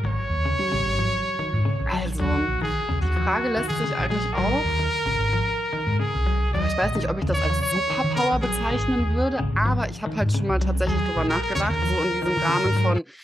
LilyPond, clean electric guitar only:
\new Staff \with { instrumentName = "Clean electric guitar" } { \clef bass \time 4/4 \key ees \dorian \tempo 4 = 111 r8. des8 des8 f8 r16 ees8 des8 ges8 | ges8 r16 ees8 des8 f8 r16 ees8 des8 ges8 | ges8 r16 ees8 des8 f8 r16 ees8 des8 ges8 | ges8 r16 ees8 des8 f8 r16 ees8 des8 ges8 |
r4 r16 des8 f8 r16 ees8 des8 ges8 | ges8 r8. des8 f8 r16 ees8 des8 ges8 | }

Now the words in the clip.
Hm. Also, die Frage lässt sich eigentlich auch boah, ich weiß nicht, ob ich das als Superpower bezeichnen würde, aber ich habe halt schon mal tatsächlich drüber nachgedacht, so in diesem Rahmen von,